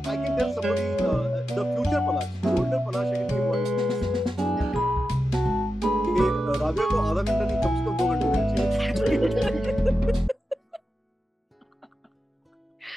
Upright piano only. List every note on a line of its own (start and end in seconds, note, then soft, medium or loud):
0.99 1.11 F#3 medium
0.99 1.11 B3 soft
0.99 1.11 E4 medium
0.99 1.12 G#4 medium
2.43 2.55 F#3 medium
2.43 2.56 B3 medium
2.43 2.56 E4 medium
2.43 2.56 G#4 medium
4.37 4.74 F#3 soft
4.37 4.74 B3 soft
4.37 4.74 E4 soft
4.37 4.74 G#4 soft
5.82 6.17 A3 soft
5.82 6.17 D4 soft
5.82 6.18 G#4 soft
5.82 6.18 B4 medium
6.18 6.72 A3 medium
6.18 6.73 D4 medium
6.18 6.73 G#4 medium
6.18 6.73 B4 medium
8.20 8.33 G#3 medium
8.20 8.33 C#4 medium
8.20 8.33 F#4 soft
8.20 8.34 A4 medium
9.06 9.26 A#3 medium
9.06 9.27 C#4 soft
9.06 9.27 E4 soft
9.06 9.27 G4 medium